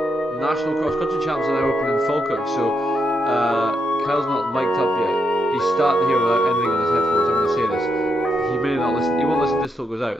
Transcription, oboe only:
Already playing: D#5
0.38 B4
0.87 D#5
1.33 C#5
1.83 E5
2.37 C#5
2.95 E5
3.52 C#5
4.04 E5
4.55 C#5
5.06 A#4
5.59 C#5
6.12 A#4
6.64 A#4
7.16 C#5
7.72 B4
8.25 D#5
8.77 B4
9.34 C#5

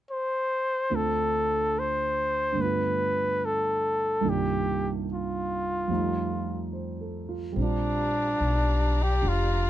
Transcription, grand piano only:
0.90 D2 D3 A3 C4 F4
2.52 G2 D3
2.58 A3 B3
2.64 F4
4.21 C2 G2 D#3 A#3 D4
4.25 F4
5.88 F2 F3 G3 A3
5.93 D#4
6.73 C5
7.01 A4
7.29 F4
7.52 G3 C4
7.59 D4 F4
9.22 D4 F4 G4

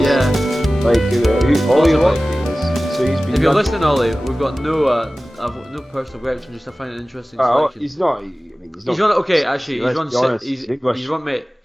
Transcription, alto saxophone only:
0.05 B4
0.34 A4
0.65 G4
0.95 B4
1.24 A4
1.49 C5
1.55 B4
1.84 D5
2.15 C5
2.45 D5
4.58 A4
5.18 C5
5.49 E5
5.78 D5
6.09 C5
6.39 B4
6.70 A4
7.00 G4

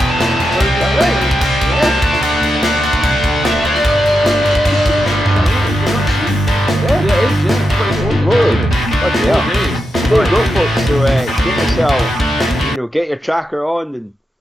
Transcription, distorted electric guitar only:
Already playing: E2 B2 E3
0.20 E2 B2 E3
0.41 E2 B2 E3
0.60 C3 G3 C4
1.00 C3 G3 C4
1.22 C3 G3 C4
1.42 C3 G3 C4
1.83 C3 G3 C4
2.02 D3 A3 D4
2.22 D3 A3 D4
2.62 D3 A3 D4
2.83 D3 A3 D4
3.03 D3 A3 D4
3.44 D3 A3 D4
3.63 D3 A3 D4
3.83 G2 D3 G3
4.24 G2 D3 G3
4.44 G2 D3 G3
4.65 G2 D3 G3
5.06 G2 D3 G3
5.26 G2 D3 G3
5.47 G2 D3 G3
5.68 G2 D3
5.88 G2 D3
6.08 G2 D3 G3
6.27 G2 D3
6.47 G2 D3 G3
6.67 G2 D3
6.89 G2 D3
7.09 G2 D3 G3
7.29 G2 D3
7.50 G2 D3
7.70 G2 D3 G3
7.90 G2 D3
8.11 G2 D3
8.31 G2 D3 G3
8.52 G2 D3
8.71 E2 B2
8.82 muted distorted electric guitar stroke
8.92 D3 A3 D4
9.12 E2 B2
9.24 E2 B2
9.33 D3 A3
9.44 muted distorted electric guitar stroke
9.54 B2 F#3
9.64 E2 B2
9.74 muted distorted electric guitar stroke
9.95 E2 B2
10.04 E2 B2
10.16 E2 B2
10.25 G2 D3
10.35 E2 B2
10.45 E2 B2
10.55 A2 E3 A3
10.75 E2 B2
10.87 E2 B2
11.06 E2 B2
11.18 muted distorted electric guitar stroke
11.28 muted distorted electric guitar stroke
11.38 D3 A3 D4
11.59 F#2 C#3
11.70 E2 B2
11.80 muted distorted electric guitar stroke
11.90 E2 B2
12.00 E2 B2
12.10 muted distorted electric guitar stroke
12.20 D3 A3 D4
12.40 E2 B2
12.50 E2 B2
12.59 D3 A3
12.71 muted distorted electric guitar stroke

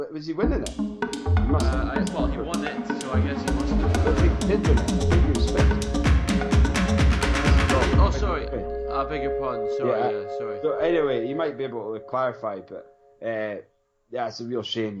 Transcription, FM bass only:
0.43 A#1
1.26 F2
1.37 F1
1.49 F2
1.60 C#2
1.73 A#1
2.20 A#1
3.13 F2
3.48 A#1
3.71 G#1
3.83 F2
3.94 D#2
4.07 A#1
4.18 A#1
5.01 F2
5.12 F1
5.24 F2
5.35 C#2
5.48 A#1
5.94 A#1
6.88 F2
7.23 A#1
7.46 G#1
7.59 F2
7.70 D#2
7.82 A#1
7.93 A#1

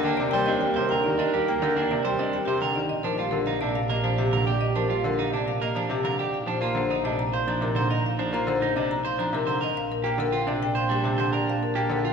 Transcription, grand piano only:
0.05 A#3
0.20 C3
0.34 G3
0.49 C4
0.63 G3
0.77 C3
0.92 D3
1.06 D#3
1.34 G3
1.49 A#3
1.62 D3
1.76 A#3
1.91 C3
2.05 G3
2.19 C4
2.34 G3
2.47 C3
2.62 D3
2.76 D#3
3.04 F3
3.18 G3
3.32 D3
3.62 C3
3.90 A#3
4.04 F3
4.18 C3
4.33 D3
4.76 F3
4.90 G3
5.04 D3
5.33 C3
5.62 A#3
5.75 F3
5.90 C3
6.04 D3
6.46 F3
6.61 A#3
6.75 D3
7.04 C3
7.47 F3
7.61 C3
7.75 D3
8.19 F3
8.33 A#3
8.47 D3
8.76 C3
9.19 F3
9.33 C3
9.47 D3
10.04 A#3
10.18 D3
10.47 C3
10.90 G3
11.04 C3
11.18 D3
11.75 A#3
11.89 D3

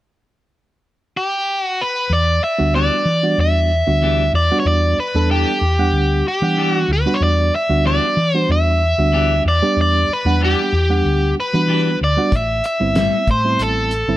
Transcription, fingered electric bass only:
2.10 E2
2.60 D2
3.05 E3
3.38 E2
3.87 D2
4.33 E2
4.65 E2
4.98 muted fingered electric bass stroke
5.14 E2
5.61 E2
5.93 D2
6.42 E3
6.88 D2
7.21 E2
7.69 D2
8.17 E3
8.49 E2
8.98 D2
9.45 E2
9.76 E2
10.09 muted fingered electric bass stroke
10.25 E2
10.72 E2
11.05 D2
11.54 E3
12.01 D2
12.32 A1
12.80 G1
13.27 A2
13.59 A1
14.08 G1

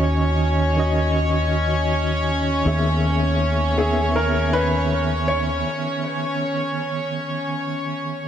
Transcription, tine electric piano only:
Already playing: D#3 C#4 F#4 D#5
0.77 D#3 C#4 F#4 D#5
2.65 D#3 B3 G#4 E5
3.78 D#3 B3 G#4 E5

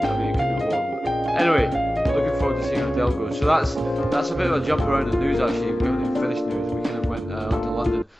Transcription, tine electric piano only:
Already playing: C#4 G#4 C5
0.00 C4 F4 G#4 A#4
0.07 C#4
1.03 C#4 F4 G#4 D5
1.12 D#5
2.05 C#4 F4 G#4 B4
2.14 C#5
2.74 C4 F4 G#4 C#5
2.80 C#4
3.75 C#4 F4 G#4 A#4
3.85 C5
4.79 A#3 D4 F4 A4
6.15 A#3 D4 F4 A4
6.49 A#3 D4 F4 A#4
7.51 A3 D4 F4 A4
7.57 A#3

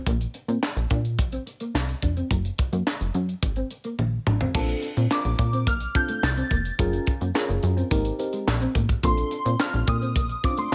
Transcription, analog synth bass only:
0.06 A#1
0.48 A#2
0.76 A#1
0.91 A#2
1.19 A#1
1.74 C2
2.02 F1
2.31 F#1
2.73 F#2
3.01 F#1
3.14 F#2
3.43 G#1
3.99 A#1
4.27 A1
4.55 A#1
4.97 A#2
5.25 A#1
5.39 A#2
5.67 A#1
6.23 C2
6.51 F1
6.79 F#1
7.21 F#2
7.49 F#1
7.63 F#2
7.91 G#1
8.47 A#1
8.75 A1
9.03 A#1
9.46 A#2
9.74 A#1
9.88 A#2
10.16 A#1

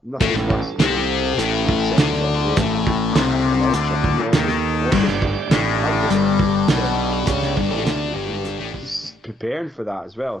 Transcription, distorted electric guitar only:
0.20 A2 A3
0.35 A2
0.79 C3 C4
1.39 A2 A3
1.97 D3 D4
2.57 A2 A3
3.16 C3 C4
3.75 D3 D4
4.19 muted distorted electric guitar stroke
4.33 D#3 D#4
4.92 G2 G3
5.07 G2
5.51 A2 A3
6.10 G2 G3
6.69 B2 B3
7.27 C#3 C#4
7.56 G2 G3
7.70 A2 A3
7.84 D3 D4
8.14 G2 G3
8.59 A2 A3
8.73 G2 G3
9.02 A2 A3
9.17 G2 G3
9.32 A2 A3

